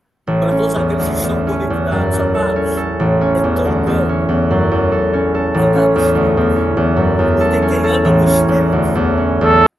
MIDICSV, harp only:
0, 0, Header, 1, 2, 480
1, 0, Start_track
1, 0, Key_signature, 3, "major"
1, 0, Tempo, 946372
1, 143, Time_signature, 6, 3, 24, 8
1, 624, Tempo, 895522
1, 1104, Tempo, 858369
1, 2544, Tempo, 827586
1, 3984, Tempo, 886263
1, 4944, Tempo, 966184
1, 5297, End_track
2, 0, Start_track
2, 0, Title_t, "Harp"
2, 0, Program_c, 0, 46
2, 138, Note_on_c, 0, 33, 35
2, 260, Note_on_c, 0, 61, 29
2, 385, Note_on_c, 0, 40, 26
2, 504, Note_on_c, 0, 38, 24
2, 622, Note_off_c, 0, 40, 0
2, 628, Note_on_c, 0, 40, 27
2, 712, Note_off_c, 0, 38, 0
2, 746, Note_off_c, 0, 61, 0
2, 752, Note_on_c, 0, 61, 25
2, 870, Note_off_c, 0, 40, 0
2, 877, Note_on_c, 0, 40, 30
2, 993, Note_on_c, 0, 42, 26
2, 1102, Note_off_c, 0, 40, 0
2, 1109, Note_on_c, 0, 40, 29
2, 1190, Note_off_c, 0, 42, 0
2, 1227, Note_on_c, 0, 69, 33
2, 1340, Note_off_c, 0, 61, 0
2, 1346, Note_on_c, 0, 61, 32
2, 1459, Note_off_c, 0, 69, 0
2, 1465, Note_on_c, 0, 69, 34
2, 1584, Note_off_c, 0, 33, 0
2, 1591, Note_on_c, 0, 33, 38
2, 1704, Note_off_c, 0, 61, 0
2, 1711, Note_on_c, 0, 61, 30
2, 1831, Note_off_c, 0, 40, 0
2, 1838, Note_on_c, 0, 40, 28
2, 1958, Note_on_c, 0, 38, 26
2, 2072, Note_off_c, 0, 40, 0
2, 2078, Note_on_c, 0, 40, 31
2, 2157, Note_off_c, 0, 38, 0
2, 2197, Note_off_c, 0, 61, 0
2, 2203, Note_on_c, 0, 61, 29
2, 2305, Note_off_c, 0, 40, 0
2, 2312, Note_on_c, 0, 40, 35
2, 2434, Note_on_c, 0, 42, 30
2, 2545, Note_off_c, 0, 40, 0
2, 2552, Note_on_c, 0, 40, 33
2, 2633, Note_off_c, 0, 42, 0
2, 2663, Note_off_c, 0, 69, 0
2, 2670, Note_on_c, 0, 69, 37
2, 2788, Note_off_c, 0, 61, 0
2, 2795, Note_on_c, 0, 61, 32
2, 2911, Note_off_c, 0, 69, 0
2, 2918, Note_on_c, 0, 69, 38
2, 3026, Note_off_c, 0, 33, 0
2, 3033, Note_on_c, 0, 33, 45
2, 3050, Note_off_c, 0, 40, 0
2, 3144, Note_off_c, 0, 61, 0
2, 3151, Note_on_c, 0, 61, 30
2, 3272, Note_on_c, 0, 40, 36
2, 3385, Note_on_c, 0, 38, 29
2, 3506, Note_off_c, 0, 40, 0
2, 3513, Note_on_c, 0, 40, 35
2, 3588, Note_off_c, 0, 38, 0
2, 3616, Note_off_c, 0, 61, 0
2, 3623, Note_on_c, 0, 61, 33
2, 3736, Note_off_c, 0, 40, 0
2, 3743, Note_on_c, 0, 40, 39
2, 3857, Note_on_c, 0, 42, 34
2, 3980, Note_off_c, 0, 40, 0
2, 3987, Note_on_c, 0, 40, 34
2, 4062, Note_off_c, 0, 42, 0
2, 4098, Note_off_c, 0, 69, 0
2, 4104, Note_on_c, 0, 69, 43
2, 4215, Note_off_c, 0, 61, 0
2, 4222, Note_on_c, 0, 61, 41
2, 4332, Note_off_c, 0, 69, 0
2, 4339, Note_on_c, 0, 69, 41
2, 4445, Note_off_c, 0, 33, 0
2, 4452, Note_on_c, 0, 33, 46
2, 4563, Note_off_c, 0, 61, 0
2, 4570, Note_on_c, 0, 61, 36
2, 4682, Note_off_c, 0, 40, 0
2, 4689, Note_on_c, 0, 40, 37
2, 4819, Note_on_c, 0, 38, 34
2, 4936, Note_off_c, 0, 40, 0
2, 4943, Note_on_c, 0, 40, 40
2, 5025, Note_off_c, 0, 38, 0
2, 5047, Note_off_c, 0, 61, 0
2, 5053, Note_on_c, 0, 61, 31
2, 5164, Note_off_c, 0, 40, 0
2, 5170, Note_on_c, 0, 40, 41
2, 5297, Note_off_c, 0, 33, 0
2, 5297, Note_off_c, 0, 40, 0
2, 5297, Note_off_c, 0, 61, 0
2, 5297, Note_off_c, 0, 69, 0
2, 5297, End_track
0, 0, End_of_file